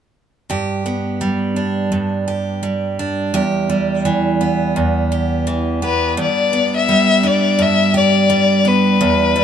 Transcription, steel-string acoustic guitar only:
0.50 1.91 G2 medium
0.50 2.27 G4 soft
0.86 3.69 B3 soft
1.21 2.62 G3 medium
1.56 2.98 D4 soft
1.92 3.33 G2 medium
2.28 3.34 G4 soft
2.63 3.70 G3 medium
2.99 3.43 D4 soft
3.34 4.75 E2 medium
3.34 5.11 G4 medium
3.70 6.53 G3 soft
4.05 5.46 E3 medium
4.41 5.82 B3 soft
4.76 6.17 E2 medium
5.12 7.94 G4 medium
5.47 6.26 E3 medium
5.82 6.53 B3 soft
6.17 7.57 G2 medium
6.53 8.64 B3 soft
6.89 8.29 G3 medium
7.23 9.09 D4 soft
7.59 9.00 G2 medium
7.94 9.43 G4 medium
8.30 9.36 G3 medium
8.65 9.35 B3 soft
9.01 9.43 E2 medium
9.36 9.43 G3 soft

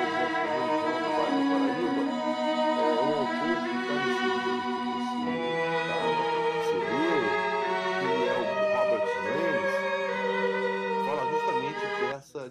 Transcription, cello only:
0.00 0.48 E4 medium
0.46 0.87 D#4 loud
0.86 1.09 E4 medium
1.07 1.29 D#4 medium
1.27 1.69 C#4 loud
1.67 1.87 B3 loud
1.87 2.08 C#4 medium
2.06 3.28 D#4 loud
3.26 3.67 E4 medium
3.66 4.85 F#4 loud
5.23 5.98 B4 medium
6.02 6.83 A#4 medium
6.82 7.65 G#4 medium
7.63 8.06 F#4 loud
8.04 8.27 A#4 medium
8.25 8.43 C#5 medium
8.44 9.04 D#5 loud
9.06 9.27 B4 medium
9.25 10.10 C#5 medium
10.09 10.92 B4 medium
10.90 11.71 A#4 medium
11.71 12.12 G#4 medium

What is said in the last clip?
exemplo, na região do Vale do Paraíba, é, um autor que está neste livro que você, tava, você leu, que é o Robert Slenes, fala justamente dessa,